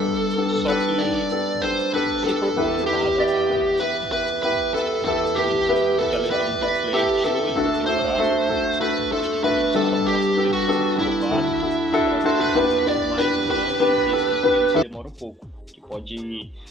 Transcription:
Already playing: grand piano G1 G2 B3 D4 G4 A4, lead electric guitar A4
0.37 grand piano B3 D4 G4 A4
0.68 grand piano B3 D4 G4 A4, lead electric guitar B4
0.99 grand piano B3 D4 G4 A4, lead electric guitar D5
1.31 grand piano B3 D4 G4 A4
1.62 grand piano B3 D4 G4 A4, lead electric guitar C5
1.94 grand piano B3 D4 G4 A4, lead electric guitar B4
2.24 grand piano B3 D4 G4 A4, lead electric guitar A4
2.56 grand piano E2 E3 B3 E4 G4 B4
2.86 grand piano B3 E4 G4 B4, lead electric guitar G4
3.18 grand piano B3 E4 G4 D5
3.50 grand piano B3 E4 G4 B4
3.80 grand piano B3 E4 G4 B4, lead electric guitar B4
4.12 grand piano B3 E4 G4 B4, lead electric guitar B4
4.43 grand piano B3 E4 G4 B4, lead electric guitar B4
4.74 grand piano B3 E4 G4 B4, lead electric guitar A4
5.05 grand piano E2 E3 B3 E4 G4 A4, lead electric guitar A4
5.35 grand piano B3 E4 G4 B4, lead electric guitar G4
5.69 grand piano B3 E4 G4 B4
5.99 grand piano B3 E4 G4 B4, lead electric guitar A4
6.30 grand piano B3 E4 G4 D5, lead electric guitar B4
6.62 grand piano B3 E4 G4 D5, lead electric guitar B4
6.93 grand piano B3 E4 G4 A4, lead electric guitar G4
7.24 grand piano B3 E4 G4 A4, lead electric guitar A4
7.55 grand piano D2 D3 A3 D4 F#4 A4
7.86 grand piano A3 D4 F#4 A4, lead electric guitar C5
8.18 grand piano A3 D4 F#4 A4
8.49 grand piano A3 D4 F#4 A4
8.80 grand piano A3 D4 F#4 A4, lead electric guitar B4
9.11 grand piano A3 D4 F#4 C5, lead electric guitar A4
9.43 grand piano A3 D4 F#4 B4, lead electric guitar B4
9.74 grand piano G1 G2 B3 D4 G4 A4, lead electric guitar A4
10.06 lead electric guitar G4
10.37 grand piano B3 D4 G4 A4
10.53 lead electric guitar F#4
10.68 grand piano B3 D4 G4 A4
10.99 grand piano B3 D4 G4 A4, lead electric guitar E4
11.30 grand piano D2 D3 D4 E4 F#4 A4
11.62 grand piano D4 E4 F#4 A4
11.92 grand piano D4 E4 F#4 A4
12.24 grand piano D4 E4 F#4 C5, lead electric guitar A4
12.41 lead electric guitar B4
12.55 grand piano E2 E3 B3 D4 G4 B4, string section E3 D4 G4 B4
12.86 grand piano B3 D4 G4 D5, lead electric guitar D5
13.17 grand piano B3 D4 G4 B4, lead electric guitar B4
13.49 grand piano B3 D4 G4 B4, lead electric guitar B4
13.80 grand piano B3 D4 G4 B4
14.12 grand piano B3 D4 G4 A4
14.43 grand piano B3 D4 G4 B4
14.74 grand piano E2 E3 D4 E4 G4 B4, string section B2 E4 G#4 D5, lead electric guitar A4

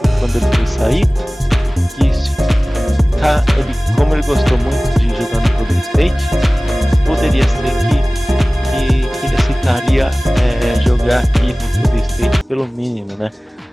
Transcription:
0.04 fm bass F1, upright piano F3 F4 G4 G#4 D#5, violin section F4 G#6, kick, cross-stick, closed hi-hat, crash, sub drop, shaker
0.17 closed hi-hat, shaker
0.29 open hi-hat
0.42 fm bass C2, upright piano F3 F4 G4 G#4 D#5, closed hi-hat, shaker
0.53 kick, clap, closed hi-hat, shaker
0.66 closed hi-hat, shaker
0.78 upright piano F3 F4 G4 G#4 D#5, open hi-hat
0.91 fm bass F1, closed hi-hat, shaker
1.03 fm bass F1, kick, cross-stick, closed hi-hat, shaker
1.16 upright piano F3 F4 G4 G#4 C5, closed hi-hat, shaker
1.27 open hi-hat
1.40 fm bass F1, closed hi-hat, shaker
1.52 upright piano F3 F4 G4 G#4 D#5, kick, clap, closed hi-hat, shaker
1.65 closed hi-hat, shaker
1.76 fm bass F2, open hi-hat
1.89 closed hi-hat, shaker
2.01 fm bass C#2, upright piano C#3 F4 C5 C#5 D#5, kick, cross-stick, closed hi-hat, shaker
2.14 closed hi-hat, shaker
2.26 open hi-hat
2.38 fm bass G#1, upright piano C#3 F4 C5 C#5 D#5, closed hi-hat, shaker
2.50 kick, clap, closed hi-hat, shaker
2.63 closed hi-hat, shaker
2.75 upright piano A#3 F4 C5 C#5 D#5, clap, open hi-hat
2.88 fm bass C#2, closed hi-hat, shaker
2.99 kick, closed hi-hat, shaker
3.12 fm bass A#1, upright piano A#3 G4 G#4 C5 D5, closed hi-hat, shaker
3.24 open hi-hat
3.37 kick, closed hi-hat, shaker
3.48 upright piano A#3 G4 G#4 C5 D5, kick, clap, closed hi-hat, shaker
3.62 fm bass F1, closed hi-hat, shaker
3.73 open hi-hat
3.86 fm bass A#2, closed hi-hat, shaker
3.98 fm bass F1, upright piano F3 F4 G4 G#4 D#5, kick, cross-stick, closed hi-hat, shaker
4.11 closed hi-hat, shaker
4.22 open hi-hat
4.35 fm bass C2, upright piano F3 F4 G4 G#4 D#5, closed hi-hat, shaker
4.47 kick, clap, closed hi-hat, shaker
4.60 closed hi-hat, shaker
4.71 upright piano F3 F4 G4 G#4 D#5, open hi-hat
4.84 fm bass F1, closed hi-hat, shaker
4.96 fm bass F1, kick, cross-stick, closed hi-hat, shaker
5.09 upright piano F3 F4 G4 G#4 C5, closed hi-hat, shaker
5.21 open hi-hat
5.34 fm bass F1, closed hi-hat, shaker
5.45 upright piano F3 F4 G4 G#4 D#5, kick, clap, closed hi-hat, shaker
5.58 closed hi-hat, shaker
5.70 fm bass F2, open hi-hat
5.83 closed hi-hat, shaker
5.94 fm bass C#2, upright piano C#3 F4 C5 C#5 D#5, kick, cross-stick, closed hi-hat, shaker
6.07 closed hi-hat, shaker
6.19 open hi-hat
6.32 fm bass G#1, upright piano C#3 F4 C5 C#5 D#5, closed hi-hat, shaker
6.43 kick, clap, closed hi-hat, shaker
6.57 closed hi-hat, shaker
6.68 upright piano A#3 F4 C5 C#5 D#5, clap, open hi-hat
6.81 fm bass C#2, closed hi-hat, shaker
6.93 kick, closed hi-hat, shaker
7.06 fm bass A#1, upright piano A#3 G4 G#4 C5 D5, closed hi-hat, shaker
7.17 upright piano A#3 G4 G#4 C5 D5, open hi-hat
7.30 kick, closed hi-hat, shaker
7.42 kick, clap, closed hi-hat, shaker
7.55 fm bass F1, upright piano A#3 G4 G#4 C5 F5, closed hi-hat, shaker
7.67 open hi-hat
7.79 fm bass A#2, closed hi-hat, shaker
7.91 fm bass F1, upright piano F3 F4 G4 G#4 D#5, kick, cross-stick, closed hi-hat, ride, shaker
8.04 closed hi-hat, shaker
8.16 open hi-hat, ride
8.29 fm bass C2, upright piano F3 F4 G4 G#4 D#5, closed hi-hat, shaker
8.40 kick, clap, closed hi-hat, ride, shaker
8.53 closed hi-hat, shaker
8.65 upright piano F3 F4 G4 G#4 D#5, open hi-hat, ride
8.78 fm bass F1, closed hi-hat, shaker
8.89 fm bass F1, kick, cross-stick, closed hi-hat, ride, shaker
9.02 upright piano F3 F4 G4 G#4 C5, closed hi-hat, shaker
9.14 open hi-hat, ride
9.27 fm bass F1, closed hi-hat, shaker
9.38 upright piano F3 F4 G4 G#4 D#5, kick, clap, closed hi-hat, ride, shaker
9.52 closed hi-hat, shaker
9.63 fm bass F2, open hi-hat, ride
9.76 closed hi-hat, shaker
9.88 fm bass C#2, upright piano C#3 F4 C5 C#5 D#5, kick, cross-stick, closed hi-hat, ride, shaker
10.01 closed hi-hat, shaker
10.12 open hi-hat, ride
10.25 fm bass G#1, upright piano C#3 F4 C5 C#5 D#5, closed hi-hat, shaker
10.37 kick, clap, closed hi-hat, ride, shaker
10.50 closed hi-hat, shaker
10.61 upright piano A#3 F4 C5 C#5 D#5, clap, open hi-hat, ride
10.75 fm bass C#2, closed hi-hat, shaker
10.86 kick, closed hi-hat, ride, shaker
10.99 fm bass A#1, upright piano A#3 G4 G#4 C5 D5, closed hi-hat, shaker
11.11 open hi-hat, ride
11.24 kick, closed hi-hat, shaker
11.35 upright piano A#3 G4 G#4 C5 D5, kick, clap, closed hi-hat, ride, shaker
11.48 fm bass F1, closed hi-hat, shaker
11.60 open hi-hat, ride
11.73 fm bass A#2, closed hi-hat, shaker
11.84 fm bass F1, upright piano F3 F4 G4 G#4 D#5, kick, cross-stick, closed hi-hat, ride, shaker
11.98 closed hi-hat, shaker
12.09 open hi-hat, ride
12.22 fm bass C2, upright piano F3 F4 G4 G#4 D#5, closed hi-hat, shaker
12.34 kick, clap, closed hi-hat, ride, shaker

